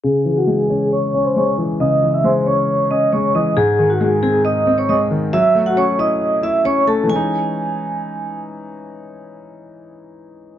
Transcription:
<<
  \new Staff \with { instrumentName = "Vibraphone" } { \time 4/4 \key cis \minor \tempo 4 = 136 <gis' gis''>8. <fis' fis''>16 <gis' gis''>8 <gis' gis''>8 <cis'' cis'''>8. <bis' bis''>16 <cis'' cis'''>8 r8 | <dis'' dis'''>8. <e'' e'''>16 <bis' bis''>8 <cis'' cis'''>4 <dis'' dis'''>8 <cis'' cis'''>8 <dis'' dis'''>8 | <gis' gis''>8. <fis' fis''>16 <gis' gis''>8 <gis' gis''>8 <dis'' dis'''>8. <cis'' cis'''>16 <dis'' dis'''>8 r8 | <e'' e'''>8. <fis' fis''>16 <cis'' cis'''>8 <dis'' dis'''>4 <e'' e'''>8 <cis'' cis'''>8 <a' a''>8 |
gis''2. r4 | r1 | }
  \new Staff \with { instrumentName = "Grand piano" } { \clef bass \time 4/4 \key cis \minor cis8 e8 gis8 cis'4 cis'8 gis8 e8 | cis8 e8 gis8 cis'4 cis'8 gis8 e8 | gis,8 dis8 gis8 bis4 bis8 gis8 dis8 | fis8 a8 cis'8 e'4 e'8 cis'8 a8 |
<e gis cis' dis'>1~ | <e gis cis' dis'>1 | }
>>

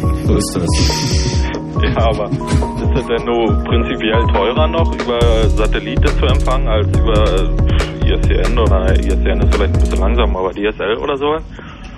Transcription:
<<
  \new Staff \with { instrumentName = "Synth bell" } { \time 4/4 \key ees \minor \tempo 4 = 139 des'''4 r8 ces'''8 bes''2 | des'''4 r8 ces'''8 bes''4 des'''8 ees'''8 | ees'''4 r8 ces'''8 bes''2 | r1 |
r1 | r1 | }
  \new Staff \with { instrumentName = "Tine electric piano" } { \time 4/4 \key ees \minor <ees ees' ges' des''>8. <ees ees' ges' des''>8. <ees ees' ges' des''>8. r16 <ees ees' ges' des''>4~ <ees ees' ges' des''>16 r16 | <bes f' aes' ees''>4~ <bes f' aes' ees''>16 r16 <bes f' aes' ees''>8. r16 <bes f' aes' ees''>4~ <bes f' aes' ees''>16 r16 | <bes f' aes' ees''>8. <bes f' aes' ees''>8. <bes f' aes' ees''>8. r16 <bes f' aes' ees''>4~ <bes f' aes' ees''>16 r16 | <ees ees' ges' des''>4~ <ees ees' ges' des''>16 r16 <ees ees' ges' des''>8. r16 <ees ees' ges' des''>4~ <ees ees' ges' des''>16 r16 |
<ees ees' ges' des''>8. <ees ees' ges' des''>8. <ees ees' ges' des''>8. r16 <ees ees' ges' des''>4~ <ees ees' ges' des''>16 r16 | <bes f' aes' ees''>4~ <bes f' aes' ees''>16 r16 <bes f' aes' ees''>8. r16 <bes f' aes' ees''>4~ <bes f' aes' ees''>16 r16 | }
  \new Staff \with { instrumentName = "Analog synth pad" } { \time 4/4 \key ees \minor << { <des' ges'>1 | <f' aes'>1~ | <f' aes'>1 | r1 |
r1 | r1 | } \\ { <ees bes>1~ | <ees bes>1~ | <ees bes>1 | r1 |
r1 | r1 | } >> }
  \new Staff \with { instrumentName = "808-style bass" } { \clef bass \time 4/4 \key ees \minor r1 | r1 | r1 | ees,,8 ees,,8. r8 ees,,8 ees,16 ees,,4 ges,8 |
ees,,8 ees,,4 ees,,8 r8 ees,,8 ees,,8. ees,16 | bes,,8 bes,,4 aes,,16 bes,,8 f,16 bes,,4. | }
  \new DrumStaff \with { instrumentName = "Drums" } \drummode { \time 4/4 <hh bd>8 <hh bd>16 sn16 hh8 bd16 bd16 <hc hh sn>8 bd8 <hh bd>8 <hc hh sn>8 | \tuplet 3/2 { <hh bd>16 r16 r16 <hh bd>16 hh16 hh16 } hh8. bd16 <hc hh sn>8 <hh bd>32 hh32 hh32 hh32 hh4 | <hh bd>8 <hh bd>16 sn16 hh8 bd16 bd16 <hc hh sn>8 bd8 \tuplet 3/2 { <hh bd>16 hh16 hh16 <hc hh sn>16 r16 r16 } | \tuplet 3/2 { <cymc hh bd>16 r16 r16 <hh bd>16 hh16 hh16 } hh8. bd16 <hc hh sn>8 <hh bd>32 hh32 hh32 hh32 hh4 |
<hh bd>8 <hh bd>16 sn16 hh8 bd16 bd16 <hc hh sn>8 bd8 <hh bd>8 <hc hh sn>8 | \tuplet 3/2 { <hh bd>16 r16 r16 <hh bd>16 hh16 hh16 } hh8. bd16 <hc hh sn>8 <hh bd>32 hh32 hh32 hh32 hh4 | }
>>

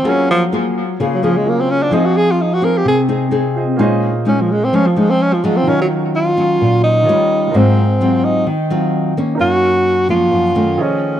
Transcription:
<<
  \new Staff \with { instrumentName = "Grand piano" } { \time 4/4 \key ees \dorian \tempo 4 = 129 <ges f' aes' bes' des''>2. <ges f' aes' bes' des''>4 | <f' aes' c'' ees''>2.~ <f' aes' c'' ees''>8 <f' aes' c'' ees''>8 | <bes f' aes' c'' des'' ees''>1 | <ees f' bes' des''>2. <ees f' g' bes' des''>4 |
<aes f' bes' c'' ees''>1 | <ees' bes' des'' f''>2. <f gis' a' cis'' ees''>4 | }
  \new Staff \with { instrumentName = "Tenor saxophone" } { \time 4/4 \key ees \dorian des'8 f8 r4 r16 ges16 f16 aes16 bes16 c'16 des'16 d'16 | ees'16 ges'16 aes'16 f'16 ees'16 ges'16 bes'16 g'16 aes'8 r4. | r4 des'16 f16 aes16 c'16 des'16 f16 aes16 c'16 des'16 f16 aes16 c'16 | des'16 ges16 r8 f'4. ees'4. |
c'4. ees'8 r2 | ges'4. f'4. cis'4 | }
  \new Staff \with { instrumentName = "Nylon-string guitar" } { \time 4/4 \key ees \dorian << { <bes f' aes'>4 <bes f' aes'>8 r8 <bes f' aes'>8 <bes f' aes'>4. | <c' ees' aes'>4 r8 <c' ees' aes'>4 <c' ees' aes'>8 <c' ees' aes'>8 r8 | <aes des' ees'>8 r8 <aes des' ees'>4 <aes des' ees'>8 <aes des' ees'>4 <ges des' f'>8~ | <ges des' f'>4. <ges des' f'>4. <g des' f'>4 |
<ges c' f'>8 r8 <ges c' f'>4 r8 <ges c' f'>4 <bes des'>8~ | <bes des'>4. <f bes des'>4 <ees a des'>4. | } \\ { ges2 des2 | f2 c2 | bes,2 f2 | ees2 bes,4 r4 |
aes,2 ees2 | ges,2 ges,4 r4 | } >> }
>>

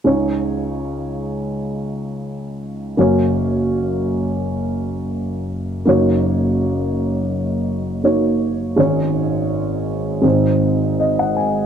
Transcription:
<<
  \new Staff \with { instrumentName = "Upright piano" } { \time 4/4 \key ees \dorian \tempo 4 = 82 << { r1 | r1 | r1 | r2. ees''16 ges''16 aes''8 | } \\ { <aes des' ees' des''>1 | <bes des' ges' des''>1 | <bes ees' ges' des''>2. <bes ees' ges' des''>4 | <aes des' ees' des''>2 <aes c' ees' c''>2 | } >> }
  \new Staff \with { instrumentName = "Upright piano" } { \clef bass \time 4/4 \key ees \dorian <des, des>1 | <ges,, ges,>1 | <ges,, ges,>1 | <aes,, aes,>2 <aes,, aes,>2 | }
>>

